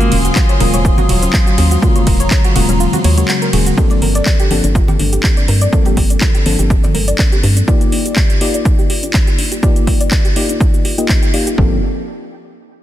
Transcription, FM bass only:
0.12 D#1
0.60 D#1
0.74 D#1
1.09 D#1
1.58 D#2
2.07 D#1
2.56 D#1
2.69 D#1
3.04 D#2
3.53 D#1
4.02 G1
4.51 G1
4.64 G1
5.00 G1
5.48 G2
5.97 G1
6.46 G1
6.59 G1
6.95 G1
7.43 G2
11.58 G1

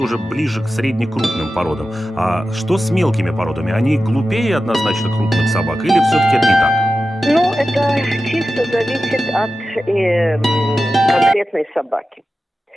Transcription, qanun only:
Already playing: A5 B5
1.19 E6
1.24 D6
4.75 B5
5.32 A5
5.89 G5
6.12 F5
6.42 G5
7.23 A5
7.29 A5
7.37 A5
7.44 A5
7.53 A5
7.60 A5
7.68 A5
7.76 A5
7.82 A5
7.89 A5
7.97 A5
8.04 A5
8.11 A5
8.19 A5
8.26 A5
8.34 A5
8.41 A5
8.48 A5
8.56 A5
8.64 A5
8.72 A5
8.80 A5
8.88 A5
8.95 A5
9.03 A5
9.11 A5
9.19 A5
10.44 B5
10.77 A5
10.94 G5
11.08 F5
11.22 G5

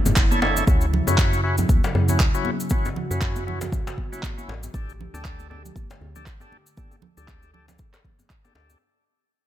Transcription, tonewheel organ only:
0.31 D4 E4 A4 C#5
0.42 D4 E4 A4 C#5
0.67 F#4
1.07 C#4 E4 F#4
1.44 C#4 E4 F#4
2.09 C#4 E4 F#4
2.34 C#4 E4 F#4
2.71 C#4 E4 F#4
3.11 C#4 E4 F#4
3.47 C#4 E4 F#4
4.12 C#4 E4 F#4
4.38 C#4 E4 F#4
4.74 D4 G4 A4
5.14 D4 G4 A4
5.50 D4 G4 A4
6.16 D4 G4 A4
6.41 D4 G4 A4
6.77 D4 G4 A4
7.17 D4 G4 A4
7.54 D4 G4 A4
8.44 D4 G4 A4
8.55 D4 G4 A4

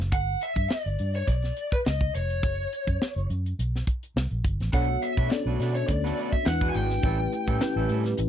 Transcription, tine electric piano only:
4.72 B3 D4 F#4 A4 C#5
5.30 B3 C#4 F#4 A4 D5
5.37 D4
6.46 G#3 D4 E4 F#4 B4
7.04 A3 C#4 E4 G4 B4
7.61 A3 C#4 E4 G4 B4

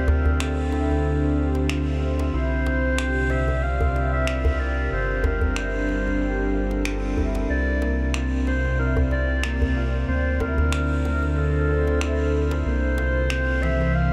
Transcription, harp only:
Already playing: C4 E4 G4
0.08 F4
0.40 C4
0.72 E4
1.37 G4
1.69 F4
2.02 C4
2.34 E4
2.98 G4
3.31 F4
3.63 C4
3.95 E4
4.60 G4
4.92 F4
5.24 C4
5.57 E4
6.21 G4
6.53 F4
6.86 C4
7.17 E4
7.82 A#3
8.14 F4
8.47 C4
8.79 E4
9.43 A#3
9.76 F4
10.08 C4
10.40 E4
11.05 A3
11.37 F4
11.69 C4
12.01 E4
12.66 A#3
12.98 F4
13.30 C4
13.62 E3

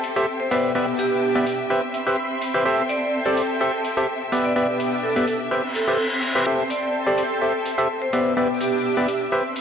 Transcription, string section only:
Already playing: C4 A4 E5 G5
0.51 B2
0.67 D4
1.70 C4
2.78 A4
4.32 B2
4.47 D4
5.51 C4
6.58 A4
8.13 B2
8.33 D4
9.32 C4

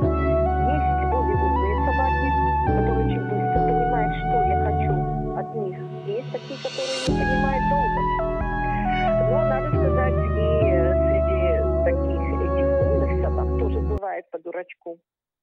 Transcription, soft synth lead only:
0.02 E5
0.46 F#5
1.12 A5
1.56 B5
1.78 A5
2.66 G5
3.11 F#5
7.09 G#5
7.53 A5
7.97 B5
8.19 E5
8.41 G#5
8.85 F#5
9.08 E5
9.30 E5
9.74 D5
10.18 D#5
10.62 E5
11.86 C5
11.94 C#5

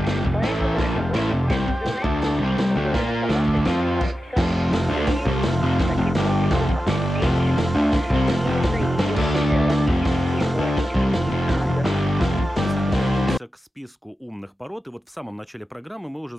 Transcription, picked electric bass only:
Already playing: G1
0.24 F1
0.42 A1
0.78 A#1
0.96 F1
1.13 A1
1.31 F1
1.50 C2
1.85 muted picked electric bass stroke
2.04 D2
2.39 C2
2.58 C2
2.76 D2
2.94 A#2
3.29 D2
3.66 F2
4.36 F1
4.71 F1
4.89 D2
5.07 muted picked electric bass stroke
5.25 C2
5.44 F1
5.62 F1
5.80 F1
5.98 F1
6.15 G1
6.51 F1
6.68 muted picked electric bass stroke
6.86 G1
7.22 F1
7.58 F1
7.75 D2
7.93 muted picked electric bass stroke
8.10 C2
8.28 F1
8.46 F1
8.64 F1
8.81 F1
8.98 G1
9.17 D2
9.87 F1
10.04 F1
10.41 F1
10.58 D2
10.76 muted picked electric bass stroke
10.94 C2
11.12 F1
11.29 F1
11.49 F1
11.66 F1
11.84 G1
12.20 F1
12.57 G1
12.92 C2
13.27 C2

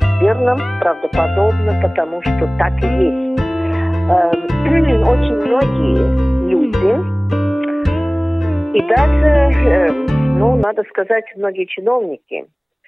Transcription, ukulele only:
0.00 E4 G4 C5 E5
0.57 E4 G4 C5 E5
1.14 C4 A4 C5 F5
1.49 C4 A4 F5
1.69 C4 A4 C5 F5
2.25 C4 A4 C5 F5
2.81 C4 A4 C5 F5
3.37 E4 F4 A4 C5
3.73 E4 F4 A4
3.93 E4 F4 A4 C5
4.48 E4 F4 A4 C5
5.05 E4 F4 A4 C5
5.40 E4 F4 A4
5.60 E4 G4 A#4 C5
5.96 E4 A#4 C5
6.17 E4 G4 A#4 C5
6.73 E4 G4 A#4 C5
7.30 E4 G4 A#4 C5
7.86 E4 A4 C5
8.41 E4 F4 A4 C5
8.97 E4 F4 A4 C5
9.52 E4 F4 A4 C5
9.87 E4 F4 A4
10.08 D4 F#4 A4 D5

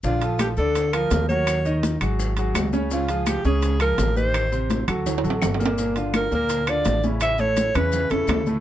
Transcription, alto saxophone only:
0.05 F4
0.41 G4
0.57 A4
0.93 A#4
1.29 C#5
2.93 F4
3.28 G4
3.46 G#4
3.82 A#4
4.17 C5
6.17 A#4
6.35 A#4
6.69 D5
7.22 E5
7.40 C#5
7.76 B4
8.11 A4

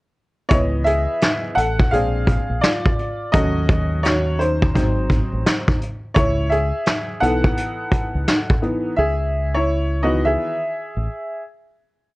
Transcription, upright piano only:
0.49 E3 B3 E4 C#5 D#5
0.84 G#4 E5
1.55 A4 F#5
1.91 G#3 C4 D4 G#4 F5
2.61 F4 D5
3.32 F#3 A3 C#4 F#4 D#5
4.03 F#4 C#5
4.39 D#4 C5
4.74 F#3 C4 D#4
6.14 E4 C#5
6.50 G#4 E5
7.20 E3 B3 D#4 A4 F#5
8.62 E3 B3 D#4
8.97 G#4 E5
9.54 E4 C#5
10.03 D#3 E3 B3 F#4 D#5
10.25 G#4 E5

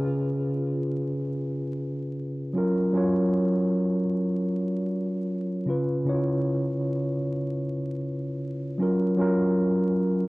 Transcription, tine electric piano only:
Already playing: C#3 C#4 F4 G#4 B4
2.54 F#3 C#4 F4
2.58 A#4
2.93 F#3 C#4 F4
2.97 C#5
5.66 C#3 C#4 F4
5.70 B4
6.05 C#3 C#4 E4
6.10 C#5
6.15 F4
8.78 F#3 C#4 F4
8.82 A#4
9.17 F#3 C#4 F4
9.21 A#4

